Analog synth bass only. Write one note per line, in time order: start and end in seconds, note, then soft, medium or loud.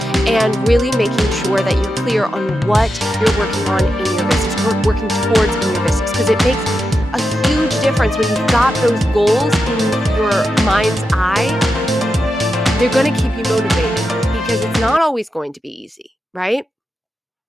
0.01 0.12 C3 medium
0.14 0.25 C2 medium
0.40 0.51 C3 medium
0.53 0.64 C3 medium
0.66 0.77 C2 loud
0.92 1.03 C3 medium
1.05 1.16 C3 medium
1.19 1.29 C2 medium
1.45 1.56 C3 medium
1.58 1.69 C3 medium
1.71 1.82 C2 medium
1.97 2.08 C3 medium
2.10 2.21 C3 medium
2.75 2.86 G1 loud
3.01 3.12 G2 medium
3.14 3.25 G2 loud
3.27 3.38 G1 medium
3.53 3.64 G2 medium
3.66 3.77 G2 loud
3.79 3.90 G1 medium
4.05 4.16 G2 medium
4.18 4.29 G2 medium
4.32 4.43 G1 medium
4.57 4.68 G2 medium
4.71 4.82 G2 loud
4.84 4.95 G1 loud
5.10 5.21 G2 medium
5.23 5.34 G2 medium
5.36 5.47 G1 medium
5.62 5.73 G2 medium
5.75 5.86 G2 medium
5.88 5.99 G1 medium
6.14 6.25 G2 loud
6.27 6.38 G2 loud
6.40 6.51 G1 loud
6.66 6.77 G2 loud
6.79 6.90 G2 medium
6.92 7.03 A1 loud
7.18 7.29 A2 medium
7.31 7.42 A2 loud
7.45 7.56 A1 medium
7.71 7.82 A2 medium
7.84 7.95 A2 medium
7.97 8.08 A1 medium
8.23 8.34 A2 medium
8.36 8.47 A2 medium
8.49 8.60 A1 medium
8.75 8.86 A2 medium
8.88 8.99 A2 loud
9.01 9.12 A1 loud
9.27 9.38 A2 medium
9.40 9.51 A2 loud
9.53 9.64 A1 medium
9.79 9.90 A2 medium
9.92 10.03 A2 medium
10.05 10.16 A1 medium
10.32 10.43 A2 medium
10.45 10.56 A2 medium
10.58 10.80 A1 medium
10.84 10.95 A2 loud
10.97 11.08 A2 loud
11.10 11.21 A1 loud
11.36 11.47 A2 medium
11.49 11.60 A2 medium
11.62 11.73 A1 medium
11.88 11.99 A2 medium
12.01 12.12 A2 medium
12.14 12.25 A1 medium
12.40 12.51 A2 medium
12.53 12.64 A2 medium
12.66 12.77 A1 medium
12.93 13.04 A2 medium
13.06 13.16 A2 medium
13.19 13.30 A1 loud
13.45 13.56 A2 medium
13.58 13.69 A2 loud
13.71 13.82 A1 medium
13.97 14.08 A2 medium
14.10 14.21 A2 medium
14.23 14.34 A1 loud
14.49 14.60 A2 medium
14.62 14.73 A2 medium
14.75 14.86 A1 medium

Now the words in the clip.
and really making sure that you're clear on what you're working on in your business, work, working towards in your business, because it makes a huge difference when you've got those goals in your mind's eye. They're going to keep you motivated because it's not always going to be easy, right?